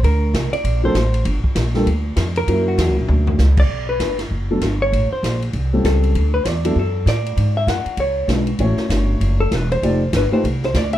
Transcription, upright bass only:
0.03 0.33 D2 medium
0.34 0.51 C2 medium
0.52 muted upright bass stroke soft
0.64 0.94 A#1 medium
0.94 1.24 A1 medium
1.25 1.43 G1 loud
1.44 muted upright bass stroke soft
1.55 1.85 A#1 loud
1.86 2.16 D2 medium
2.17 2.46 F2 loud
2.48 2.77 F#2 medium
2.78 2.89 E2 loud
2.89 2.98 C#2 medium
2.99 3.08 A#1 medium
3.09 3.38 D2 loud
3.39 3.68 C#2 loud
3.69 3.99 B1 medium
4.00 4.30 G1 medium
4.31 4.61 F#1 medium
4.62 4.91 G1 medium
4.92 5.10 A1 medium
5.12 muted upright bass stroke soft
5.23 5.53 A#1 medium
5.53 5.83 C2 medium
5.84 6.14 C#2 loud
6.15 6.44 D2 medium
6.45 6.75 E2 loud
6.76 7.05 F#2 medium
7.06 7.36 A2 medium
7.37 7.67 G#2 medium
7.67 7.85 F#2 medium
7.86 muted upright bass stroke soft
7.97 8.27 C#2 medium
8.28 8.58 B1 medium
8.59 8.77 A1 medium
8.77 muted upright bass stroke soft
8.89 9.20 G1 medium
9.20 9.50 F#1 medium
9.51 9.81 E1 medium
9.82 10.12 F1 medium
10.13 10.30 G1 medium
10.32 muted upright bass stroke soft
10.44 10.73 C2 medium
10.74 10.98 D2 medium

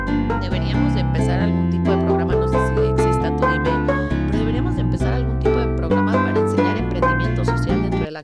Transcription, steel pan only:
0.00 0.30 C5 medium
0.30 1.15 A#4 medium
1.89 2.08 G4 medium
2.10 2.32 G4 medium
2.32 2.52 A4 medium
2.55 2.75 C5 medium
2.77 2.98 A4 medium
2.99 3.44 A4 medium
3.42 3.66 C5 loud
3.66 3.89 B4 medium
3.89 4.74 C#5 medium
5.45 5.91 A4 medium
5.91 6.11 B4 medium
6.14 6.34 C5 medium
6.36 6.58 A4 medium
6.58 7.03 B4 loud
7.02 7.48 C5 loud
7.48 8.06 A#4 medium

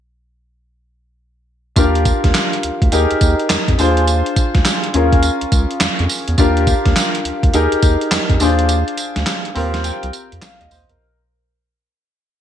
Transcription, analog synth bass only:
1.77 2.12 D#2 loud
2.24 2.32 D#2 medium
2.64 2.71 D2 soft
2.82 2.90 D2 medium
2.93 3.06 D#2 loud
3.11 3.15 D#2 medium
3.21 3.35 D#2 medium
3.51 3.58 F2 soft
3.68 3.76 F2 loud
3.79 4.23 D#2 loud
4.55 4.63 D2 medium
4.95 5.30 D#2 medium
5.42 5.46 C#2 medium
5.52 5.66 C#2 loud
5.82 5.89 F2 soft
6.00 6.07 F2 loud
6.28 6.36 E2 medium
6.38 6.74 D#2 loud
6.86 6.94 D#2 medium
7.25 7.32 D2 soft
7.43 7.51 D2 medium
7.54 7.68 D#2 loud
7.72 7.76 D#2 medium
7.83 7.97 D#2 loud
8.12 8.19 F2 soft
8.30 8.38 F2 medium
8.40 8.84 D#2 loud
9.17 9.24 D2 medium
9.56 9.92 D#2 medium
10.04 10.11 C2 loud
10.33 10.40 F2 medium
10.62 10.69 D#2 medium
10.72 10.85 D#2 loud
10.90 10.97 E2 medium

